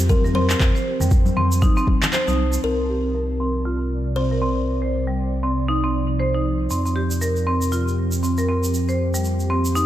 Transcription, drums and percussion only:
0.09 kick loud
0.09 high conga loud
0.09 shaker medium
0.24 low conga loud
0.24 shaker soft
0.34 high conga medium
0.50 clap medium
0.50 shaker medium
0.60 kick loud
0.60 clap medium
0.60 low conga medium
0.60 shaker medium
0.76 shaker soft
1.00 low conga medium
1.00 shaker medium
1.11 kick loud
1.11 shaker medium
1.25 high conga loud
1.25 shaker soft
1.37 low conga loud
1.52 shaker medium
1.62 kick loud
1.62 high conga medium
1.62 shaker medium
1.77 shaker soft
1.87 kick medium
1.87 high conga loud
2.02 clap medium
2.02 high conga medium
2.02 low conga medium
2.02 shaker medium
2.13 clap medium
2.13 shaker medium
2.28 high conga medium
2.28 shaker soft
2.53 shaker medium
6.70 shaker medium
6.86 shaker soft
7.11 shaker medium
7.22 shaker medium
7.36 shaker soft
7.62 shaker medium
7.72 shaker medium
7.88 shaker soft
8.12 shaker medium
8.24 shaker medium
8.38 shaker soft
8.64 shaker medium
8.74 shaker medium
8.88 shaker soft
9.14 shaker medium
9.25 shaker medium
9.40 shaker soft
9.65 shaker medium
9.76 shaker medium

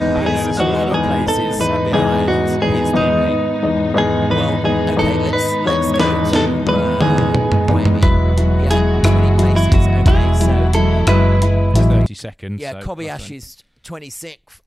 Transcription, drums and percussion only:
6.00 snare soft
6.33 snare medium
6.67 high tom medium
7.01 mid tom medium
7.18 mid tom medium
7.35 mid tom medium
7.52 floor tom medium
7.68 floor tom medium
7.85 floor tom medium
8.03 kick medium
8.03 closed hi-hat medium
8.38 closed hi-hat soft
8.71 closed hi-hat medium
9.04 cross-stick medium
9.04 closed hi-hat medium
9.39 closed hi-hat soft
9.72 kick medium
9.72 closed hi-hat medium
10.06 kick loud
10.06 closed hi-hat medium
10.41 closed hi-hat soft
10.73 closed hi-hat medium
11.07 cross-stick loud
11.07 closed hi-hat medium
11.42 closed hi-hat soft
11.75 closed hi-hat medium

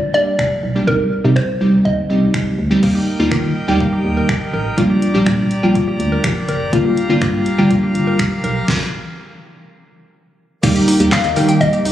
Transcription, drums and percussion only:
0.39 finger snap loud
0.39 kick loud
0.88 kick loud
1.36 finger snap loud
1.36 kick loud
1.85 kick loud
2.34 finger snap loud
2.34 kick loud
2.83 kick loud
2.83 crash medium
3.31 finger snap loud
3.31 kick loud
3.80 kick loud
4.29 finger snap loud
4.29 kick loud
4.78 kick loud
4.78 closed hi-hat medium
5.02 closed hi-hat medium
5.26 finger snap loud
5.26 kick loud
5.26 closed hi-hat medium
5.51 closed hi-hat medium
5.75 kick loud
5.75 closed hi-hat medium
6.00 closed hi-hat medium
6.24 finger snap loud
6.24 kick loud
6.24 closed hi-hat medium
6.49 closed hi-hat soft
6.73 kick loud
6.73 closed hi-hat medium
6.97 closed hi-hat medium
7.22 finger snap loud
7.22 kick loud
7.22 closed hi-hat medium
7.46 closed hi-hat medium
7.71 kick loud
7.71 closed hi-hat medium
7.95 closed hi-hat medium
8.19 finger snap loud
8.19 kick loud
8.19 closed hi-hat medium
8.44 closed hi-hat soft
8.68 kick loud
8.68 snare medium
10.63 kick loud
10.63 crash loud
10.63 tambourine soft
10.63 shaker medium
10.76 closed hi-hat soft
10.76 shaker soft
10.88 open hi-hat medium
10.88 tambourine soft
10.88 shaker medium
11.00 closed hi-hat medium
11.00 shaker medium
11.11 kick loud
11.11 snare medium
11.11 clap loud
11.11 tambourine medium
11.11 shaker medium
11.24 closed hi-hat soft
11.24 shaker soft
11.36 open hi-hat medium
11.36 tambourine medium
11.36 shaker medium
11.49 closed hi-hat medium
11.49 shaker medium
11.61 kick loud
11.61 tambourine medium
11.61 shaker medium
11.73 closed hi-hat medium
11.73 shaker medium
11.85 open hi-hat medium
11.85 tambourine soft
11.85 shaker medium

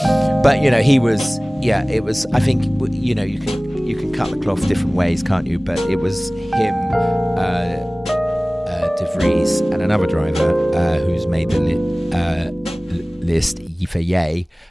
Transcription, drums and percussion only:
0.04 brush sweep soft
1.18 brush sweep soft
1.18 snare soft
1.18 hi-hat pedal soft
2.33 brush sweep soft
3.47 brush sweep soft
3.47 snare soft
3.47 hi-hat pedal medium
4.23 snare soft
4.61 brush sweep soft
4.61 snare soft
5.76 brush sweep soft
5.76 snare soft
5.76 hi-hat pedal soft
6.90 brush sweep soft
8.05 brush sweep soft
8.05 snare soft
8.05 hi-hat pedal soft
9.19 brush sweep soft
9.19 snare soft
10.35 brush sweep soft
10.35 snare soft
10.35 hi-hat pedal soft
11.49 brush sweep soft
11.49 snare soft
12.65 brush sweep soft
12.65 snare soft
12.65 hi-hat pedal soft

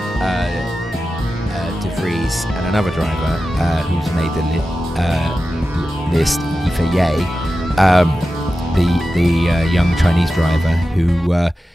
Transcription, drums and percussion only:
0.02 tambourine medium
0.15 kick loud
0.15 open hi-hat medium
0.15 tambourine soft
0.29 tambourine soft
0.42 kick loud
0.42 open hi-hat medium
0.42 tambourine soft
0.55 tambourine soft
0.67 open hi-hat medium
0.67 tambourine medium
0.80 tambourine soft
0.93 snare loud
0.93 open hi-hat medium
0.93 tambourine loud
1.06 tambourine soft
1.18 kick medium
1.18 open hi-hat medium
1.18 tambourine medium
1.46 kick loud
1.46 open hi-hat medium
1.58 tambourine soft
1.70 open hi-hat medium
1.70 tambourine medium
1.84 tambourine soft
1.97 snare loud
1.97 open hi-hat medium
1.97 tambourine medium
2.11 tambourine medium
2.23 kick loud
2.23 open hi-hat medium
2.23 tambourine soft
2.36 tambourine soft
2.50 kick loud
2.50 crash loud
2.62 tambourine soft
2.75 open hi-hat medium
2.75 tambourine medium
3.01 snare loud
3.01 open hi-hat medium
3.01 tambourine loud
3.27 kick loud
3.27 open hi-hat medium
3.27 tambourine medium
3.53 kick loud
3.53 open hi-hat medium
3.53 tambourine soft
3.65 tambourine soft
3.78 open hi-hat medium
3.78 tambourine medium
3.92 tambourine soft
4.05 snare loud
4.05 open hi-hat medium
4.05 tambourine medium
4.19 tambourine medium
4.32 open hi-hat medium
4.32 tambourine soft
4.45 tambourine soft
4.58 kick loud
4.58 open hi-hat medium
4.70 tambourine soft
4.84 open hi-hat medium
4.84 tambourine medium
5.10 snare loud
5.10 open hi-hat medium
5.10 tambourine loud
5.37 kick loud
5.37 open hi-hat medium
5.37 tambourine medium
5.62 kick loud
5.62 open hi-hat medium
5.62 tambourine soft
5.76 tambourine soft
5.88 open hi-hat medium
5.88 tambourine medium
6.14 snare loud
6.14 open hi-hat medium
6.14 tambourine loud
6.27 tambourine medium
6.40 open hi-hat medium
6.40 tambourine soft
6.52 tambourine soft
6.66 kick loud
6.66 open hi-hat medium
6.79 tambourine soft
6.92 open hi-hat medium
6.92 tambourine medium
7.18 snare loud
7.18 open hi-hat medium
7.18 tambourine loud
7.45 kick medium
7.45 open hi-hat medium
7.45 tambourine medium
7.70 kick loud
7.70 open hi-hat medium
7.70 tambourine soft
7.82 tambourine soft
7.95 open hi-hat medium
7.95 tambourine medium
8.21 snare loud
8.21 open hi-hat medium
8.21 tambourine medium
8.35 tambourine medium
8.48 kick loud
8.48 open hi-hat medium
8.48 tambourine soft
8.61 tambourine soft
8.74 kick loud
8.74 open hi-hat medium
8.74 tambourine soft
8.87 tambourine soft
8.99 open hi-hat medium
8.99 tambourine medium
9.13 tambourine soft
9.25 snare loud
9.25 open hi-hat medium
9.25 tambourine loud
9.38 tambourine soft
9.50 kick loud
9.50 open hi-hat medium
9.50 tambourine medium
9.64 tambourine soft
9.78 kick loud
9.78 open hi-hat medium
9.78 tambourine soft
9.91 tambourine soft
10.04 open hi-hat medium
10.04 tambourine medium
10.16 tambourine soft
10.30 snare medium
10.30 tambourine loud
10.43 tambourine medium
10.56 mid tom loud
10.56 tambourine soft
10.68 floor tom loud
10.68 tambourine soft
10.82 kick loud
10.82 closed hi-hat medium
11.08 kick medium
11.08 closed hi-hat medium

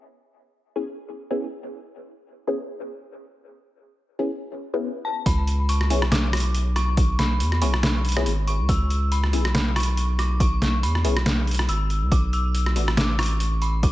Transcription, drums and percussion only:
5.26 kick loud
5.26 closed hi-hat medium
5.47 closed hi-hat medium
5.69 closed hi-hat medium
5.81 cross-stick soft
5.90 open hi-hat medium
6.02 cross-stick medium
6.12 snare loud
6.12 closed hi-hat medium
6.33 cross-stick medium
6.33 closed hi-hat medium
6.37 closed hi-hat medium
6.40 closed hi-hat medium
6.55 closed hi-hat medium
6.76 cross-stick soft
6.76 closed hi-hat medium
6.97 kick loud
6.97 closed hi-hat medium
7.19 snare medium
7.19 closed hi-hat medium
7.40 closed hi-hat medium
7.52 cross-stick soft
7.62 open hi-hat loud
7.74 cross-stick medium
7.83 snare loud
7.83 closed hi-hat medium
8.05 closed hi-hat medium
8.09 closed hi-hat medium
8.12 closed hi-hat medium
8.17 cross-stick medium
8.26 closed hi-hat medium
8.47 closed hi-hat medium
8.69 kick loud
8.69 closed hi-hat medium
8.90 closed hi-hat medium
9.12 closed hi-hat medium
9.24 cross-stick medium
9.33 open hi-hat medium
9.45 cross-stick medium
9.55 snare loud
9.55 closed hi-hat medium
9.76 cross-stick medium
9.76 closed hi-hat medium
9.80 closed hi-hat medium
9.83 closed hi-hat medium
9.97 closed hi-hat medium
10.19 cross-stick medium
10.19 closed hi-hat medium
10.40 kick loud
10.40 closed hi-hat medium
10.62 snare medium
10.62 closed hi-hat medium
10.83 closed hi-hat medium
10.95 cross-stick medium
11.05 open hi-hat medium
11.17 cross-stick medium
11.26 snare loud
11.26 closed hi-hat medium
11.47 closed hi-hat soft
11.51 closed hi-hat medium
11.55 closed hi-hat medium
11.59 cross-stick medium
11.69 closed hi-hat medium
11.90 closed hi-hat medium
12.12 kick loud
12.12 closed hi-hat medium
12.33 closed hi-hat soft
12.55 closed hi-hat medium
12.66 cross-stick medium
12.76 open hi-hat medium
12.88 cross-stick medium
12.97 snare loud
12.97 closed hi-hat medium
13.19 cross-stick medium
13.19 closed hi-hat soft
13.23 closed hi-hat medium
13.26 closed hi-hat medium
13.40 closed hi-hat medium
13.62 closed hi-hat soft
13.83 kick loud
13.83 closed hi-hat medium

